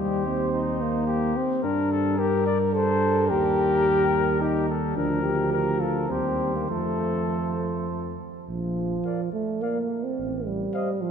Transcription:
Already playing: D#2 G3 G4 C5
0.00 G3
0.26 C4
0.53 D#4
0.81 A#3
1.07 G4
1.37 C4
1.63 G2 G3 D4 A#4
1.92 A4
2.18 G4 A#4
2.46 D5
2.74 A4 C5
3.28 D#2 G4 A#4
4.41 D#4 G4
4.69 A4
4.96 D2 F3 D4 A#4
5.23 G4
5.53 A#4
5.80 F4 A4
6.09 D#2 G3 C4 G4 C5
6.56 A#3
6.70 F2 F3 A3 A4
8.49 A#1 F3
9.05 A#4 D5 F5
9.33 A3
9.61 A#3 A#4 D5 F5
10.03 C4
10.19 A1
10.46 G3
10.74 C5 D#5 F5
11.01 F3

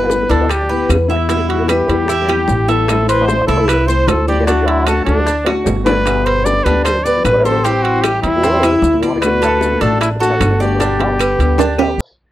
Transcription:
Already playing: G1 E4 B4
0.10 G3 B3 E4, high bongo, maracas
0.29 D2 B3 D4 E4 A4, high bongo, high timbale, maracas
0.49 G4, muted nylon-string guitar stroke, high bongo, high timbale, claves, maracas
0.69 B3 E4 B4, high bongo
0.89 E2, high bongo, low bongo, high timbale, claves, maracas
1.09 B3 E4 E5, maracas
1.28 B2 E3 G3 B3 E4, high bongo, high timbale, maracas
1.49 F#4, high bongo, high timbale
1.68 E3 G3 B3 E4 G4 B4, high bongo, high timbale, claves, maracas
1.88 E2 E3 G3 B3 E4, high bongo, high timbale, maracas
2.08 E4, muted nylon-string guitar stroke, high bongo, maracas
2.28 G3 B3 E4 G4, high bongo, high timbale, claves
2.48 A1, high bongo, low bongo, maracas
2.68 E3 G3 B3 E4 A4 E5, high timbale, maracas
2.87 E3 A3 C4 E4, high bongo, high timbale, claves, maracas
3.08 B4 C5, high bongo, high timbale, maracas
3.28 E3 A3 C4 E4 C5, high bongo, maracas
3.47 C2 A3 C4 E4 A4, high bongo, high timbale, maracas
3.68 B4, muted nylon-string guitar stroke, high bongo, high timbale, claves, maracas
3.87 A3 C4 E4 C5, high bongo, maracas
4.07 D2 A4, high bongo, low bongo, high timbale, low timbale, claves, maracas
4.27 A3 C4 E4 G4 D5, maracas
4.46 D3 A3 D4 F#4, high bongo, high timbale, maracas
4.67 E4, high bongo, high timbale
4.86 D3 A3 D4 F#4 A4, high bongo, high timbale, claves, maracas
5.05 D2 A3 D4 F#4, high bongo, high timbale, maracas
5.27 D4, muted nylon-string guitar stroke, high bongo, maracas
5.46 A3 D4 F#4, high bongo, high timbale, claves
5.66 G1, high bongo, low timbale, maracas
5.85 A3 D4 F#4 B4 D5, low bongo, high timbale, maracas
6.06 B2 D3 G3 B3 G4, high bongo, high timbale, claves, maracas
6.25 B4 C5, high bongo, high timbale
6.45 D3 G3 B3 G4 D5, high bongo, maracas
6.64 D2 D3 G3 B3 D4 G4 B4, high bongo, high timbale, maracas
6.84 C5, muted nylon-string guitar stroke, high bongo, high timbale, claves, maracas
7.04 G3 B3 G4 B4 D5, high bongo, maracas
7.24 A1 B4, high bongo, low bongo, high timbale, claves, maracas
7.44 D3 G3 B3 G4 A4 C5, maracas
7.64 E3 G3 C4 E4 G4, high bongo, high timbale, maracas
7.83 F#4, high bongo, high timbale
8.01 E3 G3 C4 G4, high bongo, high timbale, claves, maracas
8.05 E4
8.22 E2 G3 C4 E4, high bongo, high timbale, maracas
8.43 C4, muted nylon-string guitar stroke, high bongo, maracas
8.63 G3 C4 E4, high bongo, high timbale, claves, maracas
8.82 D2, high bongo, low bongo, maracas
9.02 G3 C4 E4 D5, high timbale, maracas
9.22 D3 A3 D4 F#4 B4, high bongo, high timbale, claves, maracas
9.42 A4, high bongo, high timbale, maracas
9.61 D3 A3 D4 F#4, high bongo, maracas
9.81 A1 A3 D4 F#4 A4, high bongo, high timbale, maracas
10.01 E4, muted nylon-string guitar stroke, high bongo, high timbale, claves, maracas
10.20 A3 D4 F#4 A4, high bongo, maracas
10.40 G1, high bongo, low bongo, high timbale, claves, maracas
10.60 A3 D4 F#4 G4 D5, maracas
10.80 B2 D3 G3 B3 D4 G4, high bongo, high timbale, maracas
11.00 high bongo, high timbale
11.19 D3 G3 B3 G4 B4, high timbale, claves, maracas
11.39 D2 D3 G3 B3 G4, high timbale, maracas
11.58 D4, low bongo, high timbale, maracas
11.78 G3 B3 G4, high timbale, claves

